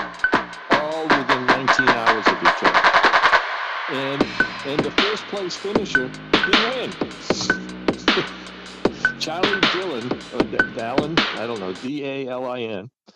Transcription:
0.14 closed hi-hat
0.19 closed hi-hat
0.24 high woodblock
0.33 kick, clap, closed hi-hat
0.53 closed hi-hat
0.72 kick, clap, closed hi-hat
0.92 open hi-hat
1.11 kick, clap, closed hi-hat
1.30 clap, closed hi-hat
1.50 kick, clap, closed hi-hat
1.69 clap, closed hi-hat
1.74 closed hi-hat
1.79 high woodblock
1.88 kick, clap, closed hi-hat
2.08 clap, closed hi-hat
2.27 kick, clap, closed hi-hat
2.46 clap, open hi-hat
2.66 kick, clap, closed hi-hat
2.76 clap
2.85 clap, closed hi-hat
2.95 clap
3.04 kick, clap, closed hi-hat
3.14 clap
3.24 clap, closed hi-hat
3.29 closed hi-hat
3.34 clap, high woodblock
4.21 808-style bass D#1, kick, closed hi-hat, crash
4.40 kick, closed hi-hat, high woodblock
4.59 closed hi-hat
4.79 kick, closed hi-hat
4.84 closed hi-hat
4.98 snare, closed hi-hat
5.17 closed hi-hat
5.37 closed hi-hat
5.56 open hi-hat
5.75 808-style bass G#1, kick, closed hi-hat
5.95 closed hi-hat, high woodblock
6.14 closed hi-hat
6.33 kick, snare, closed hi-hat
6.39 closed hi-hat
6.43 high woodblock
6.53 snare, closed hi-hat
6.72 closed hi-hat
6.92 closed hi-hat
7.01 kick
7.11 open hi-hat
7.30 808-style bass B1, kick, closed hi-hat
7.50 kick, closed hi-hat, high woodblock
7.69 closed hi-hat
7.88 kick, closed hi-hat
7.93 closed hi-hat
8.08 snare, closed hi-hat
8.27 closed hi-hat
8.47 closed hi-hat
8.66 open hi-hat
8.85 808-style bass F#1, kick, closed hi-hat
9.05 closed hi-hat, high woodblock
9.24 closed hi-hat
9.43 kick, snare, closed hi-hat
9.48 closed hi-hat
9.53 high woodblock
9.63 snare, closed hi-hat
9.82 closed hi-hat
10.01 closed hi-hat
10.11 kick
10.21 open hi-hat
10.40 808-style bass D#1, kick, closed hi-hat
10.59 kick, closed hi-hat, high woodblock
10.79 closed hi-hat
10.98 kick, closed hi-hat
11.03 closed hi-hat
11.17 snare, closed hi-hat
11.37 closed hi-hat
11.56 closed hi-hat
11.75 open hi-hat

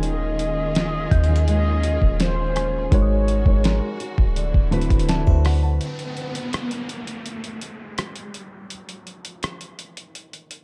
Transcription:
Already playing: 808-style bass D#1, felt piano D#3 C#4 F4 G#4 D#5, string section D#3 A#3 C#4 F4 G#4, steel-string acoustic guitar G#3 D#4
0.03 steel-string acoustic guitar D#3, soft synth lead D#5, closed hi-hat
0.39 steel-string acoustic guitar C#4, closed hi-hat
0.75 steel-string acoustic guitar F4, snare, closed hi-hat
1.11 808-style bass D#2, steel-string acoustic guitar C#4, celesta G6, kick, closed hi-hat
1.24 closed hi-hat
1.28 felt piano D#3 C#4 F4 G#4 D#5
1.36 closed hi-hat
1.48 steel-string acoustic guitar G#3, soft synth lead D#5, closed hi-hat
1.83 steel-string acoustic guitar F4, closed hi-hat
2.02 808-style bass D#1, kick
2.20 steel-string acoustic guitar C#4, soft synth lead C5, snare, closed hi-hat
2.56 steel-string acoustic guitar F4, celesta G#5, cross-stick, closed hi-hat
2.79 celesta C6
2.86 soft synth lead C5
2.91 808-style bass G#1, felt piano G#3 D#4 F#4 A#4 C#5, steel-string acoustic guitar G#3, string section G#3 F#4, soft synth lead C#5, kick, closed hi-hat
3.02 celesta D#6
3.28 steel-string acoustic guitar F#4, closed hi-hat
3.45 808-style bass G#1, felt piano G#3 D#4 F#4 A#4 C#5, kick
3.64 steel-string acoustic guitar A#4, celesta C6, snare, closed hi-hat
4.00 steel-string acoustic guitar F#4, closed hi-hat
4.18 808-style bass D1, kick
4.36 string section D3 A3 C4 D4 E4, steel-string acoustic guitar D3, closed hi-hat
4.54 808-style bass D1, kick
4.71 felt piano D3 A3 C4 E4 F#4 B4, steel-string acoustic guitar B4, closed hi-hat
4.81 closed hi-hat
4.90 808-style bass D1, kick, closed hi-hat
4.99 closed hi-hat
5.08 steel-string acoustic guitar E4, felt piano B4 D5, celesta A5, snare, closed hi-hat
5.27 808-style bass D2, steel-string acoustic guitar F#4, felt piano C5 E5, kick
5.45 steel-string acoustic guitar B4, felt piano D5 F#5, cross-stick, open hi-hat
5.63 felt piano F#5 A5
5.81 closed hi-hat, downlifter
5.99 closed hi-hat
6.17 closed hi-hat
6.35 closed hi-hat
6.53 cross-stick, closed hi-hat
6.71 closed hi-hat
6.89 closed hi-hat
7.07 closed hi-hat
7.26 closed hi-hat
7.44 closed hi-hat
7.61 closed hi-hat
7.98 cross-stick, closed hi-hat
8.16 closed hi-hat
8.34 closed hi-hat
8.70 closed hi-hat
8.89 closed hi-hat
9.07 closed hi-hat
9.25 closed hi-hat
9.43 cross-stick, closed hi-hat
9.61 closed hi-hat
9.79 closed hi-hat
9.97 closed hi-hat
10.15 closed hi-hat
10.33 closed hi-hat
10.51 closed hi-hat

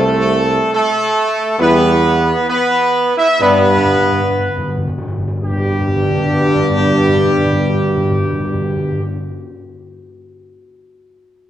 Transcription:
Already playing: tuba C2, french horn section G3 C4, trombone section A3, trumpet section A4
0.73 trombone section A3, trumpet section A4
1.59 tuba E2, french horn section G3 E4, trombone section B3, trumpet section B4
2.49 trombone section B3, trumpet section B4
3.18 trombone section E4, trumpet section E5
3.41 tuba G2, timpani G2, french horn section G3 D4, trombone section B3, trumpet section B4
3.49 timpani G2
3.58 timpani G2
3.76 timpani G2
3.85 timpani G2
3.94 timpani G2
4.02 timpani G2
4.12 timpani G2
4.21 timpani G2
4.30 timpani G2
4.39 timpani G2
4.49 timpani G2
4.58 timpani G2
4.68 timpani G2
4.77 timpani G2
4.87 timpani G2
4.98 timpani G2
5.08 timpani G2
5.18 timpani G2
5.28 timpani G2
5.43 timpani G2, tuba G2, trombone section G3, french horn section B3 D4, trumpet section G4
5.50 timpani G2
5.57 timpani G2
5.65 timpani G2
5.73 timpani G2
5.81 timpani G2
5.89 timpani G2
5.95 timpani G2
6.03 timpani G2
6.10 timpani G2
6.17 timpani G2
6.25 timpani G2
6.33 timpani G2
6.40 timpani G2
6.47 timpani G2
6.55 timpani G2
6.63 timpani G2
6.71 timpani G2
6.78 timpani G2
6.85 timpani G2
6.92 timpani G2
7.00 timpani G2
7.08 timpani G2
7.16 timpani G2
7.23 timpani G2
7.30 timpani G2
7.38 timpani G2
7.45 timpani G2
7.52 timpani G2
7.60 timpani G2
7.67 timpani G2
7.74 timpani G2
7.82 timpani G2
7.89 timpani G2
7.97 timpani G2
8.04 timpani G2
8.11 timpani G2
8.18 timpani G2
8.25 timpani G2
8.32 timpani G2
8.40 timpani G2
8.47 timpani G2
8.54 timpani G2
8.61 timpani G2
8.69 timpani G2
8.76 timpani G2
8.84 timpani G2
8.92 timpani G2
8.99 timpani G2

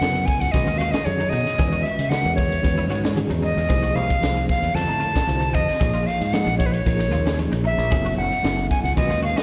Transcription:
Already playing: flute F#5
0.01 fingered electric bass F#2, reed electric piano C#3 F#3 B3 E4 B4, snare, hi-hat pedal, ride
0.15 ride
0.26 flute G#5, kick, hi-hat pedal
0.41 fingered electric bass C#2, flute F#5, ride
0.51 fingered electric bass B1, reed electric piano D#3 G#3 C#4 F#4 B4, flute D#5, kick, hi-hat pedal, ride
0.67 fingered electric bass D#2, clean electric guitar F4, ride
0.78 clean electric guitar F#4, flute F5, hi-hat pedal
0.91 clean electric guitar C#4, flute D#5, muted fingered electric bass stroke, snare, ride
1.05 fingered electric bass F#2, reed electric piano D#3 C#4 F#4 G#4 A4, flute C#5, hi-hat pedal, ride
1.20 clean electric guitar D#4, ride
1.29 fingered electric bass B2, clean electric guitar D#4, flute D#5, hi-hat pedal
1.47 snare, ride
1.58 fingered electric bass E2, reed electric piano D#3 G#3 C#4 F#4 B4, clean electric guitar G#4, kick, hi-hat pedal, ride
1.72 clean electric guitar F#4, ride
1.82 flute E5, hi-hat pedal
1.98 fingered electric bass C#3, ride
2.09 reed electric piano D#3 G#3 C#4 F#4 A#4, flute F#5, snare, hi-hat pedal, ride
2.25 fingered electric bass E2, ride
2.36 flute C#5, kick, hi-hat pedal
2.52 ride
2.62 fingered electric bass E2, reed electric piano D#3 G#3 C#4 F#4 B4, kick, hi-hat pedal, ride
2.78 clean electric guitar E4, ride
2.90 fingered electric bass G#2, clean electric guitar F#4, hi-hat pedal
3.04 clean electric guitar C#4, snare, ride
3.16 reed electric piano D#3 G#3 C#4 F#4 G#4, hi-hat pedal, ride
3.30 fingered electric bass E2, clean electric guitar D#4, ride
3.42 clean electric guitar D#4, flute D#5, hi-hat pedal
3.57 fingered electric bass E2, ride
3.68 fingered electric bass C2, reed electric piano F3 A#3 D#4 G#4 C5, clean electric guitar G#4, kick, hi-hat pedal, ride
3.83 clean electric guitar F#4, ride
3.95 fingered electric bass C2, flute F5, hi-hat pedal
4.10 kick, ride
4.21 fingered electric bass C2, reed electric piano F3 A#3 D#4 G#4 C5, snare, hi-hat pedal, ride
4.37 ride
4.49 flute F5, kick, snare, hi-hat pedal
4.63 fingered electric bass E2, ride
4.74 fingered electric bass F2, reed electric piano D3 G3 C4 F4 A4, flute A5, hi-hat pedal, ride
4.88 fingered electric bass A2, clean electric guitar D#4, ride
5.00 clean electric guitar F4, hi-hat pedal
5.15 clean electric guitar D4, kick, snare, ride
5.27 fingered electric bass C2, reed electric piano D3 G3 C4 F4 C5, hi-hat pedal, ride
5.40 clean electric guitar D#4, ride
5.53 fingered electric bass F2, clean electric guitar D#4, flute D#5, kick, hi-hat pedal
5.69 snare, ride
5.80 fingered electric bass A#1, reed electric piano F3 A#3 D#4 G#4 C#5, clean electric guitar G#4, kick, hi-hat pedal, ride
5.94 clean electric guitar F4, ride
6.06 flute F5, hi-hat pedal
6.21 fingered electric bass G#2, ride
6.33 reed electric piano F3 A#3 D#4 G#4 D#5, flute F#5, snare, hi-hat pedal, ride
6.47 fingered electric bass A#1, ride
6.58 flute C#5, kick, snare, hi-hat pedal
6.66 flute B4
6.72 flute C#5, ride
6.86 fingered electric bass A#1, reed electric piano F3 A#3 D#4 G#4 A#4, kick, hi-hat pedal, ride
6.99 clean electric guitar D#4, ride
7.12 fingered electric bass D#2, clean electric guitar F4, hi-hat pedal
7.26 clean electric guitar C#4, snare, ride
7.38 reed electric piano F3 A#3 D#4 G#4 C#5, hi-hat pedal, ride
7.52 fingered electric bass A#1, clean electric guitar D#4, ride
7.64 clean electric guitar D#4, flute E5, hi-hat pedal
7.78 fingered electric bass A#1, ride
7.91 fingered electric bass F#1, reed electric piano F#3 B3 E4 A4 C#5, clean electric guitar G#4, kick, hi-hat pedal, ride
8.05 clean electric guitar F#4, ride
8.17 fingered electric bass F#1, flute F#5, hi-hat pedal
8.32 ride
8.43 fingered electric bass F#1, reed electric piano F#3 B3 E4 A4 E5, snare, hi-hat pedal, ride
8.59 ride
8.70 flute G#5, kick, snare, hi-hat pedal
8.83 fingered electric bass C#2, flute F#5, ride
8.96 fingered electric bass B1, reed electric piano D#3 G#3 C#4 F#4 B4, flute D#5, kick, hi-hat pedal, ride
9.10 fingered electric bass D#2, clean electric guitar F4, ride
9.23 clean electric guitar F#4, flute F5, hi-hat pedal
9.36 clean electric guitar C#4, flute D#5, muted fingered electric bass stroke, snare, ride

